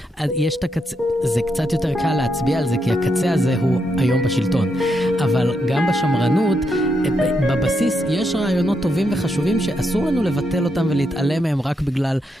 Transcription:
0.05 ambient pad F#3 C#4 A#4 F5
0.28 clean electric guitar B4
0.99 clean electric guitar A#4
1.95 clean electric guitar G#4
2.90 clean electric guitar F#4
3.85 ambient pad D#4
4.09 clean electric guitar B4
4.80 clean electric guitar A#4
5.76 ambient pad G#4, clean electric guitar G#4
6.72 clean electric guitar F#4
7.19 clean electric guitar D#5
7.42 clean electric guitar C#5
7.66 ambient pad F#3 C#4 F4 A#4, clean electric guitar C#5

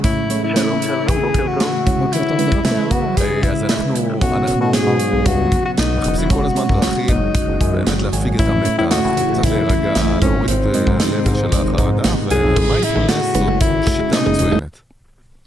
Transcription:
Already playing: string machine C#3
0.03 fm electric piano A2 A3 C#4 E4 C#5, string machine E3 A3 E4, alto saxophone E4, kick, closed hi-hat
0.29 fm electric piano A3 C#4 E4 C#5, closed hi-hat
0.44 alto saxophone E4
0.55 fm electric piano A3 C#4 E4 C#5, snare, closed hi-hat
0.82 closed hi-hat
1.08 alto saxophone G#4, kick, closed hi-hat
1.34 kick, closed hi-hat
1.48 alto saxophone F#4
1.60 alto saxophone F#4, snare, closed hi-hat
1.86 fm electric piano C#3 G#3 C#4 E4 C#5, string machine E3 G#3, kick, closed hi-hat
2.13 alto saxophone E4, closed hi-hat
2.38 fm electric piano G#3 C#4 E4 B4, closed hi-hat
2.52 kick, closed hi-hat
2.64 fm electric piano G#3 C#4 E4 C5, alto saxophone E4, snare, closed hi-hat
2.72 fm electric piano C#5
2.91 alto saxophone F#4, kick, closed hi-hat
3.17 alto saxophone G#4, kick, closed hi-hat
3.43 alto saxophone E4, kick, closed hi-hat
3.69 snare, closed hi-hat
3.95 closed hi-hat
4.21 analog synth bass B1, fm electric piano B2 B3 C#4 F#4 C#5, string machine F#3 B3 F#4, alto saxophone F#4, kick, closed hi-hat
4.47 fm electric piano B3 C#4 F#4 C#5, closed hi-hat
4.61 analog synth bass B2, alto saxophone F#4
4.73 fm electric piano B3 C#4 F#4 C#5, alto saxophone G#4, snare, closed hi-hat
4.87 analog synth bass B2
5.00 closed hi-hat
5.13 analog synth bass B1
5.26 analog synth bass C#2, alto saxophone F#4, kick, closed hi-hat
5.52 kick, closed hi-hat
5.65 alto saxophone F#4
5.77 analog synth bass B1, alto saxophone D#4, snare, closed hi-hat
6.04 analog synth bass E1, closed hi-hat
6.18 alto saxophone E4
6.29 analog synth bass F#1, string machine F#3 G#3, fm electric piano G#3 C#4 F#4 C#5, alto saxophone F#4, kick, closed hi-hat
6.56 fm electric piano G#3 C#4 F#4 C#5, closed hi-hat
6.69 analog synth bass F#2, kick
6.82 fm electric piano G#3 C#4 F#4 C#5, snare, closed hi-hat
7.08 analog synth bass F#1, alto saxophone D#4, kick, closed hi-hat
7.35 kick, closed hi-hat
7.48 analog synth bass F#1
7.61 analog synth bass F#2, kick, closed hi-hat
7.87 analog synth bass F#1, fm electric piano F#5, snare, closed hi-hat
8.13 analog synth bass G#1, fm electric piano G#5, closed hi-hat
8.38 analog synth bass A1, fm electric piano A2 A3 C#4 E4 C#5, string machine C#3 E3 A3 E4, alto saxophone E4, kick, closed hi-hat
8.65 fm electric piano A3 C#4 E4 C#5, closed hi-hat
8.78 analog synth bass A2, alto saxophone E4
8.91 analog synth bass A2, fm electric piano A3 C#4 E4 A4, alto saxophone F#4, snare, closed hi-hat
9.04 analog synth bass A2
9.17 closed hi-hat
9.30 analog synth bass A1
9.43 analog synth bass B1, alto saxophone E4, kick, closed hi-hat
9.69 kick, closed hi-hat
9.95 analog synth bass A1, snare, closed hi-hat
10.21 analog synth bass G#1, fm electric piano G#2 G#3 C4 D#4 C5, string machine C3 D#3 G#3 D#4, alto saxophone C#4, kick, closed hi-hat
10.48 analog synth bass G#1, alto saxophone C4, closed hi-hat
10.73 fm electric piano G#3 C4 D#4 D#5, closed hi-hat
10.87 analog synth bass G#2, kick
10.99 fm electric piano G#3 C4 D#4 C5, snare, closed hi-hat
11.26 analog synth bass G#2, kick, closed hi-hat
11.52 kick, closed hi-hat
11.65 analog synth bass G#1
11.78 analog synth bass G#2, fm electric piano D#5, kick, closed hi-hat
12.04 analog synth bass G#1, fm electric piano F#5, snare, closed hi-hat
12.30 analog synth bass C2, alto saxophone G#4, fm electric piano G#5, closed hi-hat
12.44 analog synth bass B1
12.56 fm electric piano A2 C#4 E4 G#4 A4, string machine C#3 C#4, clean electric guitar A3, kick, crash
12.82 alto saxophone E4, muted clean electric guitar stroke, closed hi-hat
12.96 analog synth bass A1, clean electric guitar G#3
13.09 alto saxophone F#4, muted clean electric guitar stroke, snare, closed hi-hat
13.34 analog synth bass F#1, fm electric piano G#3 C#4 E4 F#4, clean electric guitar B3, closed hi-hat
13.48 clean electric guitar A3
13.61 analog synth bass G#1, alto saxophone E4, muted clean electric guitar stroke, kick, closed hi-hat
13.87 clean electric guitar A3, kick, closed hi-hat
14.00 clean electric guitar G#3
14.13 alto saxophone D#4, snare, closed hi-hat
14.26 analog synth bass F#1, clean electric guitar G#3
14.39 analog synth bass E1, muted clean electric guitar stroke, closed hi-hat
14.51 analog synth bass F#1, fm electric piano G#3 C#4 E4 A4, clean electric guitar A3

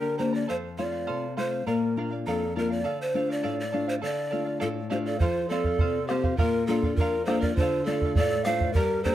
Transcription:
Already playing: nylon-string guitar D3, charango G4 A#4 D5 G5 A#5, pan flute A#4
0.18 nylon-string guitar A#3 D4 G4, charango A#4 D5 G5 A#5, pan flute C5
0.33 charango A#4 D5 A#5, pan flute D5
0.48 nylon-string guitar F2, charango A4 C5 F5, pan flute C5
0.77 nylon-string guitar A3 C4 F4, charango A4 C5 F5, pan flute D5
0.92 charango C5 F5
1.07 nylon-string guitar C3, charango A4 C5 F5
1.37 nylon-string guitar A3 C4 F4, charango A4 C5 F5, pan flute C5
1.51 charango C5 F5
1.66 nylon-string guitar A#2, charango A#4 D5 F5, pan flute A#4
1.97 nylon-string guitar A#3 D4 F4, charango A#4 D5 F5
2.11 charango D5 F5
2.26 nylon-string guitar F2, pan flute A4, charango A#4 D5 F5
2.55 nylon-string guitar A#3 D4 F4, charango A#4 D5 F5, pan flute A#4
2.70 charango D5 F5, pan flute D5
2.84 nylon-string guitar D3, charango A4 D5 F5
3.02 pan flute C5
3.14 nylon-string guitar A3 D4 F4, charango A4 D5 F5
3.29 charango D5 F5, pan flute D5
3.43 nylon-string guitar A2, charango A4 D5 F5
3.60 pan flute D5
3.72 nylon-string guitar A3 D4 F4, charango A4 D5 F5
3.88 pan flute C5, charango D5 F5
4.02 nylon-string guitar D3, charango A4 D5 F5, pan flute D5
4.31 nylon-string guitar A3 D4 F4, charango A4 D5 F5
4.45 charango D5 F5
4.60 nylon-string guitar A2, pan flute F4 A4, charango A4 D5 F5
4.90 nylon-string guitar A3 D4 F4, pan flute G4 C5, charango A4 D5 F5
5.06 pan flute A4 D5, charango D5 F5
5.20 nylon-string guitar F3, pan flute F4 C5, charango A4 C5 F5, bombo low
5.48 nylon-string guitar C4 F4 A4, pan flute A4 D5, charango A4 C5
5.52 charango F5
5.64 charango C5 F5, bombo low
5.79 nylon-string guitar C3, charango A4 C5 F5, bombo low
6.07 nylon-string guitar C4 F4, pan flute G4 C5, charango A4 C5 F5, bombo rim
6.11 nylon-string guitar A4
6.24 charango C5 F5, bombo low
6.37 nylon-string guitar A#2, pan flute F4 A#4, charango A#4 D5 F5, bombo low
6.66 nylon-string guitar A#3 D4 F4, pan flute F4 A4, charango A#4 D5
6.70 charango F5
6.83 charango D5 F5, bombo low
6.96 nylon-string guitar F2, pan flute F4 A#4, bombo low
7.00 charango A#4 D5 F5
7.25 nylon-string guitar A#3 D4 F4, pan flute A4 C5, bombo rim
7.30 charango A#4 D5 F5
7.39 pan flute A#4 D5, bombo low
7.44 charango D5 F5
7.53 nylon-string guitar D3, pan flute F4 C5, bombo low
7.60 charango A4 D5 F5
7.84 nylon-string guitar A3 D4 F4, pan flute A4 D5
7.90 charango A4 D5 F5
8.02 charango F5, bombo low
8.06 charango D5
8.15 nylon-string guitar A2, pan flute A4 D5, bombo low
8.19 charango A4 D5 F5
8.45 nylon-string guitar A3 D4 F4, charango A4 D5, pan flute C5 F5, bombo rim
8.49 charango F5
8.61 charango D5 F5, bombo low
8.73 nylon-string guitar G2, pan flute G4 A#4, charango G4 A#4 D5 G5 A#5, bombo low
9.03 nylon-string guitar A#3 D4 G4, pan flute A4 C5, charango A#4 D5 G5 A#5, bombo low

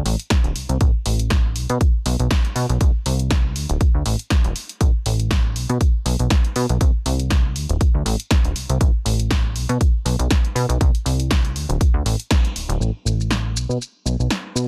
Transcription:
0.05 analog synth bass A1, open hi-hat
0.20 closed hi-hat
0.30 kick, snare, closed hi-hat
0.44 analog synth bass D1, closed hi-hat
0.55 analog synth bass C2, open hi-hat
0.69 analog synth bass C2, closed hi-hat
0.81 kick, closed hi-hat
1.06 analog synth bass A1, open hi-hat
1.19 closed hi-hat
1.30 kick, snare, closed hi-hat
1.56 analog synth bass B1, open hi-hat
1.70 analog synth bass B2, closed hi-hat
1.81 kick, closed hi-hat
2.06 analog synth bass B1, open hi-hat
2.19 analog synth bass B1, closed hi-hat
2.31 kick, snare, closed hi-hat
2.45 closed hi-hat
2.55 analog synth bass B2, open hi-hat
2.69 analog synth bass B1, closed hi-hat
2.81 kick, closed hi-hat
3.06 analog synth bass C2, open hi-hat
3.19 closed hi-hat
3.31 kick, snare, closed hi-hat
3.56 analog synth bass D2, open hi-hat
3.69 analog synth bass D1, closed hi-hat
3.81 kick, closed hi-hat
3.95 analog synth bass D2
4.06 analog synth bass A1, open hi-hat
4.19 closed hi-hat
4.30 kick, snare, closed hi-hat
4.44 analog synth bass D1, closed hi-hat
4.56 open hi-hat
4.69 closed hi-hat
4.81 analog synth bass A1, kick, closed hi-hat
5.06 analog synth bass A1, open hi-hat
5.20 closed hi-hat
5.31 kick, snare, closed hi-hat
5.55 analog synth bass B1, open hi-hat
5.69 analog synth bass B2, closed hi-hat
5.81 kick, closed hi-hat
6.06 analog synth bass B1, open hi-hat
6.19 analog synth bass B1, closed hi-hat
6.30 kick, snare, closed hi-hat
6.45 closed hi-hat
6.56 analog synth bass B2, open hi-hat
6.69 analog synth bass B1, closed hi-hat
6.81 analog synth bass C2, kick, closed hi-hat
7.06 analog synth bass C2, open hi-hat
7.20 closed hi-hat
7.30 kick, snare, closed hi-hat
7.56 analog synth bass D2, open hi-hat
7.69 analog synth bass D1, closed hi-hat
7.81 kick, closed hi-hat
7.94 analog synth bass D2
8.06 analog synth bass A1, open hi-hat
8.20 closed hi-hat
8.31 kick, snare, closed hi-hat
8.44 analog synth bass D1, closed hi-hat
8.56 analog synth bass C2, open hi-hat
8.69 analog synth bass C2, closed hi-hat
8.81 analog synth bass A1, kick, closed hi-hat
9.05 analog synth bass A1, open hi-hat
9.20 closed hi-hat
9.31 kick, snare, closed hi-hat
9.56 analog synth bass B1, open hi-hat
9.69 analog synth bass B2, closed hi-hat
9.81 kick, closed hi-hat
10.05 analog synth bass B1, open hi-hat
10.19 analog synth bass B1, closed hi-hat
10.30 kick, snare, closed hi-hat
10.45 closed hi-hat
10.55 analog synth bass B2, open hi-hat
10.69 analog synth bass B1, closed hi-hat
10.81 analog synth bass C2, kick, closed hi-hat
10.95 closed hi-hat
11.06 analog synth bass C2, open hi-hat
11.20 closed hi-hat
11.31 kick, snare, closed hi-hat
11.45 closed hi-hat
11.55 analog synth bass D2, open hi-hat
11.69 analog synth bass D1, closed hi-hat
11.81 kick, closed hi-hat
11.94 analog synth bass D2
12.05 analog synth bass A1, open hi-hat
12.20 closed hi-hat
12.31 kick, snare, closed hi-hat
12.45 closed hi-hat
12.55 analog synth bass D1, open hi-hat
12.69 analog synth bass D1, closed hi-hat
12.80 analog synth bass A1, shaker
13.05 analog synth bass A1, shaker
13.20 shaker
13.31 snare, shaker
13.55 analog synth bass B1, shaker
13.69 analog synth bass B2, shaker
13.82 shaker
14.05 analog synth bass B1, shaker
14.19 analog synth bass B1, shaker
14.30 snare, shaker
14.55 analog synth bass B2, shaker

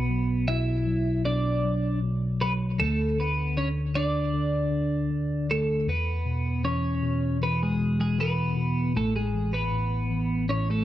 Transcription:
Already playing: tine electric piano B1 B2, clean electric guitar B3 B4
0.10 tine electric piano F#3
0.48 tine electric piano B2, clean electric guitar E4 E5
0.86 tine electric piano F#3
1.25 tine electric piano B2, clean electric guitar D4 D5
1.65 tine electric piano F#3
2.02 tine electric piano B2
2.41 tine electric piano F#3, clean electric guitar B3 B4
2.78 tine electric piano D2 D3, clean electric guitar A3 A4
3.17 tine electric piano D3, clean electric guitar B3 B4
3.56 tine electric piano D3, clean electric guitar C#4 C#5
3.94 tine electric piano D3, clean electric guitar D4 D5
4.33 tine electric piano D3
4.71 tine electric piano D3
5.11 tine electric piano D3
5.49 tine electric piano D3, clean electric guitar A3 A4
5.87 tine electric piano E2, clean electric guitar B3 B4
6.26 tine electric piano B2
6.64 tine electric piano E3, clean electric guitar C#4 C#5
7.03 tine electric piano B2
7.41 tine electric piano E3, clean electric guitar B3 B4
7.63 clean electric guitar G#3 G#4
7.79 tine electric piano B2
8.00 clean electric guitar G#3 G#4
8.18 tine electric piano E3, clean electric guitar B3 B4
8.57 tine electric piano B2
8.95 tine electric piano A1 A2, clean electric guitar A3 A4
9.16 clean electric guitar G#3 G#4
9.34 tine electric piano E3
9.53 clean electric guitar B3 B4
9.72 tine electric piano A2
10.11 tine electric piano E3
10.49 tine electric piano A2, clean electric guitar C#4 C#5
10.70 clean electric guitar A3 A4

